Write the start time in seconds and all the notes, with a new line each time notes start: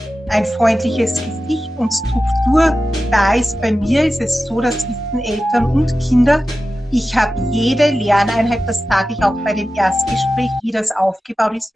Already playing: C2 C3 A#3 D#4 F#4
0.06 C#5
0.27 F2, brush sweep
0.34 C5
0.81 A3 C4
0.88 D#4 F#4
0.94 D#5
1.16 snare, hi-hat pedal
1.23 F#5
1.81 A5
2.04 A#1, brush sweep, snare
2.12 G5
2.64 G#3 A#3 C#4 F4
2.71 F5
2.93 snare, hi-hat pedal
3.53 F2
3.60 D#5
3.81 F1 C#4 D#4 F4, brush sweep
3.90 C#5
4.50 F5
4.70 snare, hi-hat pedal
4.79 F5
5.29 muted upright bass stroke, snare
5.39 G#5
5.54 G3 B3
5.59 E1 D4, brush sweep
5.65 F#4
5.69 E5
6.47 snare, hi-hat pedal
7.18 F5
7.31 G3 C4
7.37 A1 C#4, brush sweep
7.42 F4
8.27 snare, hi-hat pedal
8.37 F5
8.58 F2
8.88 A2
9.18 D2 F3 A3 C4, brush sweep
9.25 A5
9.87 G5
10.07 C2, snare, hi-hat pedal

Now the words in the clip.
ein freundliches Gesicht und Struktur da ist. Bei mir ist es so, das wissen Eltern und Kinder. Ich habe jede Lerneinheit, das sage ich auch bei dem Erstgespräch, wie das aufgebaut ist.